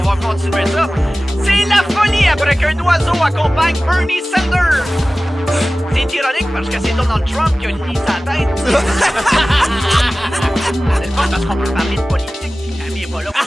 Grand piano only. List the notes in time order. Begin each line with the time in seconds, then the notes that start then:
0.53 D4 E4 G4 D5
0.97 D4 E4 G4 A4
2.07 D4 E4 G4 A4
3.00 C4 D4 F4 A4
3.44 C4 D4 F4 A4
5.47 C4 D4 F4 D5
5.92 C4 D4 F4 A4
7.95 D4 E4 G4 A4
8.39 D4 E4 G4 A4
10.42 D4 E4 G4 D5
10.86 D4 E4 G4 A4
11.97 D4 E4 G4 A4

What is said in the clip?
on va continuer ça. C'est la folie après qu'un oiseau accompagne Bernie Sanders. C'est ironique parce que c'est Donald Trump qui a le nid sa tête. c'est le fun parce qu'on peut parler de politique, puis Tammy est pas là pour